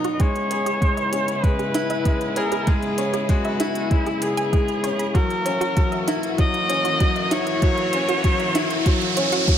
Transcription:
Already playing: string section B2 D#4 A#5, upright piano F#3 B3 D#4 F#4
0.04 synth arpeggio sound F#4, closed hi-hat
0.13 viola D#5
0.20 string section C#3 B3 E4, upright piano G#3, synth arpeggio sound G#4, viola C#5, kick, closed hi-hat
0.36 closed hi-hat
0.51 upright piano G#4, synth arpeggio sound C#5, closed hi-hat
0.66 synth arpeggio sound G#4, closed hi-hat
0.82 upright piano G#3, kick, closed hi-hat
0.97 synth arpeggio sound E5, closed hi-hat
1.13 upright piano C#4, synth arpeggio sound G#4, closed hi-hat
1.28 closed hi-hat
1.43 upright piano G#3, viola B4, synth arpeggio sound C#5, kick, closed hi-hat
1.59 synth arpeggio sound G#4, closed hi-hat
1.74 upright piano E4, closed hi-hat
1.90 synth arpeggio sound E5, closed hi-hat
2.05 upright piano G#3, synth arpeggio sound G#4, kick, closed hi-hat
2.21 closed hi-hat
2.36 upright piano G#4, viola A#4, synth arpeggio sound C#5, closed hi-hat
2.52 synth arpeggio sound G#4, closed hi-hat
2.67 upright piano G#3, synth arpeggio sound G#4, viola G#4, kick, closed hi-hat
2.82 closed hi-hat
2.98 upright piano C#4, synth arpeggio sound C#5, closed hi-hat
3.14 synth arpeggio sound G#4, closed hi-hat
3.29 upright piano G#3, viola F#4, kick, closed hi-hat
3.45 synth arpeggio sound E5, closed hi-hat
3.60 upright piano E4, synth arpeggio sound G#4, closed hi-hat
3.75 closed hi-hat
3.91 upright piano G#3, viola E4, synth arpeggio sound C#5, kick, closed hi-hat
4.06 synth arpeggio sound G#4, closed hi-hat
4.22 upright piano G#4, viola G#4, closed hi-hat
4.37 synth arpeggio sound G#5, closed hi-hat
4.53 upright piano G#3, synth arpeggio sound G#4, kick, closed hi-hat
4.68 closed hi-hat
4.84 upright piano C#4, synth arpeggio sound C#5, closed hi-hat
4.99 synth arpeggio sound B5, closed hi-hat
5.15 string section E3 A#3 F#4, upright piano F#3, synth arpeggio sound F#4, viola A#4, kick, closed hi-hat, riser
5.30 closed hi-hat
5.46 upright piano C#4, synth arpeggio sound C#5, closed hi-hat, mid tom
5.61 synth arpeggio sound F#4, closed hi-hat
5.77 upright piano F#3, kick, closed hi-hat
5.92 synth arpeggio sound E5, closed hi-hat
6.07 upright piano E4, synth arpeggio sound F#4, closed hi-hat
6.23 closed hi-hat
6.38 upright piano F#3, synth arpeggio sound F#4, viola D#5, kick, closed hi-hat, mid tom
6.54 closed hi-hat
6.69 upright piano C#4, synth arpeggio sound C#5, closed hi-hat
6.85 synth arpeggio sound F#4, closed hi-hat
7.00 upright piano F#3, kick, closed hi-hat
7.16 synth arpeggio sound E5, closed hi-hat
7.31 upright piano E4, synth arpeggio sound F#4, viola C#5, closed hi-hat, mid tom
7.47 closed hi-hat
7.62 upright piano F#3, synth arpeggio sound F#4, kick, closed hi-hat
7.77 closed hi-hat
7.93 upright piano C#4, synth arpeggio sound C#5, closed hi-hat
8.09 synth arpeggio sound F#4, closed hi-hat
8.24 upright piano F#3, kick, closed hi-hat, mid tom
8.40 synth arpeggio sound E5, closed hi-hat
8.55 upright piano E4, synth arpeggio sound F#4, closed hi-hat
8.70 closed hi-hat
8.86 upright piano F#3, synth arpeggio sound F#4, kick, closed hi-hat
9.01 closed hi-hat
9.17 upright piano C#4, synth arpeggio sound C#5, closed hi-hat, mid tom
9.32 synth arpeggio sound F#4, closed hi-hat
9.48 upright piano F#3, kick, closed hi-hat

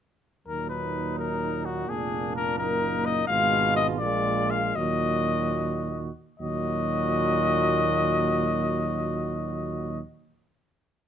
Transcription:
0.47 tuba D#2, trombone A#2, french horn F#3, flugelhorn D#4, trumpet A#4
0.69 trumpet B4
1.19 trumpet A#4
1.65 trumpet F#4
1.88 tuba F1, french horn A#3, flugelhorn D4, trumpet G#4
2.36 trumpet A#4
2.58 tuba F#1, flugelhorn D#4, trumpet A#4
3.06 trumpet D#5
3.28 tuba G#1, trombone B2, french horn G#3, flugelhorn F4, trumpet F5
3.76 trumpet D#5
3.99 tuba A#1, trombone A#2, french horn G#3, flugelhorn F4, trumpet D5
4.51 trumpet F5
4.76 tuba D#2, trombone A#2, french horn F#3, flugelhorn F#4, trumpet D#5
6.40 tuba D#2, trombone A#2, french horn F#3, flugelhorn F#4, trumpet D#5

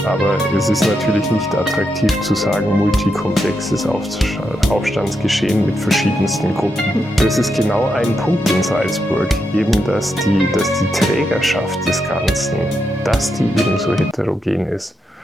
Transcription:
Already playing: upright piano F#1 F#2 C#3, string section F#2 F#3 C#4 A#4, steel-string acoustic guitar F#4 A#4, lead electric guitar A#4
0.00 steel-string acoustic guitar C#4
0.20 lead electric guitar C5
0.38 steel-string acoustic guitar F#3 C#4 F#4 A#4, upright piano A#3, lead electric guitar C#5, closed hi-hat
0.80 steel-string acoustic guitar F#3 C#4 F#4 A#4, upright piano F#4, lead electric guitar D#5, snare, closed hi-hat
1.23 steel-string acoustic guitar F#3 C#4 F#4 A#4, upright piano C#4, closed hi-hat
1.65 upright piano C#3, steel-string acoustic guitar C#4 F#4 A#4, lead electric guitar D#5, closed hi-hat
2.07 upright piano G#1 G#2, steel-string acoustic guitar G#2 D#3 G#3 C4 D#4 G#4, string section G#2 G#3 D#4 C5, lead electric guitar C5, kick, closed hi-hat
2.50 upright piano D#3, steel-string acoustic guitar G#3 C4 D#4 G#4, closed hi-hat
2.93 steel-string acoustic guitar G#3 C4 D#4 G#4, upright piano G#3, kick, closed hi-hat
3.36 steel-string acoustic guitar G#2 D#3 G#3 C4 D#4 G#4, upright piano D#4, snare, closed hi-hat
3.77 steel-string acoustic guitar G#3 C4 D#4 G#4, upright piano C4, closed hi-hat
4.20 upright piano D#3, steel-string acoustic guitar G#3 C4 D#4 G#4, kick, closed hi-hat
4.62 upright piano C#2, steel-string acoustic guitar C#3 G#3 C#4 D#4 G#4, string section C#3 C#5, kick, closed hi-hat
5.04 upright piano G#2, steel-string acoustic guitar C#4 D#4 G#4, closed hi-hat
5.46 upright piano C#3, steel-string acoustic guitar G#3 C#4 D#4 G#4, closed hi-hat
5.89 steel-string acoustic guitar C#3 G#3 C#4 D#4 G#4, upright piano G#3, snare, closed hi-hat
5.94 lead electric guitar G#5
6.32 upright piano D#3, steel-string acoustic guitar G#3 C#4 D#4 G#4, closed hi-hat
6.75 upright piano G#2, steel-string acoustic guitar C#4 D#4 G#4, lead electric guitar F5, closed hi-hat
7.17 upright piano C#2, steel-string acoustic guitar C#3 G#3 C#4 D#4 G#4, lead electric guitar D#5, kick, closed hi-hat
7.59 upright piano G#2, steel-string acoustic guitar C#4 D#4 G#4, closed hi-hat
8.02 upright piano C#3, steel-string acoustic guitar G#3 C#4 D#4 G#4, closed hi-hat
8.44 steel-string acoustic guitar C#3 G#3 C#4 D#4 G#4, upright piano G#3, snare, closed hi-hat
8.49 lead electric guitar C#5
8.87 upright piano D#3, steel-string acoustic guitar G#3 C#4 D#4 G#4, closed hi-hat
9.30 upright piano G#2, steel-string acoustic guitar C#4 D#4 G#4, kick, closed hi-hat
9.72 upright piano F#1 F#2, string section F#2 F#3 A#4, steel-string acoustic guitar F#3 C#4 F#4 A#4, kick, closed hi-hat
10.15 upright piano C#3, steel-string acoustic guitar C#4 F#4 A#4, lead electric guitar A#4, closed hi-hat
10.40 lead electric guitar C5
10.57 steel-string acoustic guitar F#3 C#4 F#4 A#4, upright piano A#3, lead electric guitar C#5, closed hi-hat
10.96 lead electric guitar C5
11.00 steel-string acoustic guitar F#3 C#4 F#4 A#4, upright piano F#4, lead electric guitar A#4, snare, closed hi-hat
11.43 steel-string acoustic guitar F#3 C#4 F#4 A#4, upright piano C#4, closed hi-hat
11.85 upright piano C#3, steel-string acoustic guitar C#4 F#4 A#4, lead electric guitar D#5, closed hi-hat
12.28 upright piano C#2, steel-string acoustic guitar C#3 G#3 C#4 F4 G#4, string section C#3 G#3 F4, lead electric guitar C#5, kick, closed hi-hat
12.70 upright piano G#2, steel-string acoustic guitar C#4 F4 G#4, closed hi-hat
13.12 upright piano C#3, steel-string acoustic guitar G#3 C#4 F4 G#4, kick, closed hi-hat
13.55 steel-string acoustic guitar C#3 G#3 C#4 F4 G#4, upright piano G#3, lead electric guitar D#5, snare
13.97 upright piano F3, steel-string acoustic guitar G#3 C#4 F4 G#4, high tom

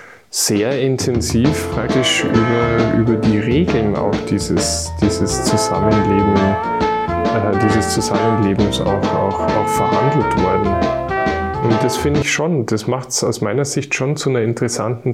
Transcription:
0.55 snare
0.70 snare
1.00 mid tom
1.15 floor tom
1.30 floor tom
1.44 fingered electric bass F1, upright piano F3 C4 E4 A4, kick, snare, crash
1.72 fingered electric bass C2, horn section C3 F3 A3 F4, kick, closed hi-hat
1.89 fingered electric bass A1, horn section E3 G3 C4 G4, clean electric guitar F4 A4 E5, snare, closed hi-hat
2.16 upright piano F3 C4 E4 A4, closed hi-hat
2.25 fingered electric bass G1, upright piano F3 C4 E4 A4
2.33 fingered electric bass A1, horn section F3 A3 E4 A4, kick, snare, closed hi-hat
2.62 fingered electric bass D2, kick, closed hi-hat
2.78 fingered electric bass C2, clean electric guitar F4 A4 E5, snare, closed hi-hat
3.06 fingered electric bass A#2, upright piano F3 A#3 D4 A4, closed hi-hat
3.23 kick, snare, closed hi-hat
3.51 fingered electric bass F2, kick, closed hi-hat
3.68 fingered electric bass D2, clean electric guitar A4 D5 F5, snare, closed hi-hat
3.95 upright piano F3 A#3 D4 A4, closed hi-hat
4.04 fingered electric bass A#1, upright piano F3 A#3 D4 A4
4.13 fingered electric bass A1, kick, snare, closed hi-hat
4.41 fingered electric bass A#1, kick, closed hi-hat
4.57 fingered electric bass E2, clean electric guitar A4 D5 F5, upright piano D5, snare, closed hi-hat
4.85 fingered electric bass E1, upright piano A#5, closed hi-hat
5.01 fingered electric bass F1, upright piano F3 C4 E4 A4, kick, snare, closed hi-hat
5.30 fingered electric bass C2, trumpet G4, kick, closed hi-hat
5.38 upright piano F3 C4 E4 G4
5.46 fingered electric bass A1, horn section F3 A3 E4 A4, clean electric guitar A4 C5 E5, trumpet A4, snare, closed hi-hat
5.74 fingered electric bass D2, closed hi-hat
5.82 upright piano F3 C4 E4 A4, clean electric guitar A4 C5 E5
5.91 fingered electric bass C2, horn section F3 A3 E4 A4, trumpet A4, kick, snare, closed hi-hat
6.19 fingered electric bass F2, kick, closed hi-hat
6.35 horn section A#3 D4 A4 D5, clean electric guitar A4 C5 E5, snare, closed hi-hat
6.63 fingered electric bass A#1, upright piano F3 A#3 D4 G4, trumpet A#4, closed hi-hat
6.69 upright piano A4
6.80 trumpet A4, kick, snare, closed hi-hat
7.08 fingered electric bass F2, trumpet F4, kick, closed hi-hat
7.16 upright piano F3 A#3 D4 A4
7.24 fingered electric bass A#2, horn section A#3 D4 A4 D5, clean electric guitar A4 D5 F5, snare, closed hi-hat
7.53 fingered electric bass G2, trumpet G4, closed hi-hat
7.61 upright piano F3 A#3 D4 A4, clean electric guitar A4 D5 F5
7.68 fingered electric bass F2, horn section A#3 D4 A4 D5, kick, snare, closed hi-hat
7.97 fingered electric bass A#2, trumpet A4, kick, closed hi-hat
8.06 snare
8.14 horn section A#3 D4 A4 D5, clean electric guitar A4 D5 F5, trumpet A4, snare, closed hi-hat
8.42 fingered electric bass B1, closed hi-hat
8.58 fingered electric bass C2, upright piano G3 C4 E4 A#4, kick, snare, closed hi-hat
8.86 fingered electric bass G1, trumpet G4, kick, closed hi-hat
8.94 upright piano G3 C4 E4 C5
9.02 horn section E3 G3 C4 G4, clean electric guitar G4 A#4 E5, trumpet A4, snare, closed hi-hat
9.31 fingered electric bass E1, closed hi-hat
9.38 upright piano G3 A#3 C4 E4, clean electric guitar G4 A#4 E5
9.47 fingered electric bass G1, horn section E3 G3 C4 G4, trumpet A4, kick, snare, closed hi-hat
9.75 fingered electric bass C3, kick, closed hi-hat
9.84 snare
9.92 horn section E3 G3 C4 G4, clean electric guitar G4 A#4 E5, snare, closed hi-hat
10.19 fingered electric bass C2, upright piano G3 C4 E4 A4, trumpet A#4, closed hi-hat
10.37 trumpet A4, kick, snare, closed hi-hat
10.64 fingered electric bass E1, trumpet F4, kick, closed hi-hat
10.72 upright piano G3 C4 C5 E5
10.81 fingered electric bass C2, horn section E3 G3 C4 G4, clean electric guitar G4 C5 E5, snare, closed hi-hat
11.08 fingered electric bass A1, trumpet G4, kick, closed hi-hat
11.17 upright piano G3 C4 E4 G4, clean electric guitar G4 C5 E5
11.26 fingered electric bass E1, horn section E3 G3 C4 G4, kick, snare, closed hi-hat
11.53 fingered electric bass C3, trumpet A4, kick, closed hi-hat
11.62 snare
11.70 horn section E3 G3 C4 G4, clean electric guitar G4 C5 E5, trumpet A4, snare, closed hi-hat
11.98 fingered electric bass E1, closed hi-hat
12.13 fingered electric bass F1, upright piano F3 C4 E4 A4, kick, snare, closed hi-hat

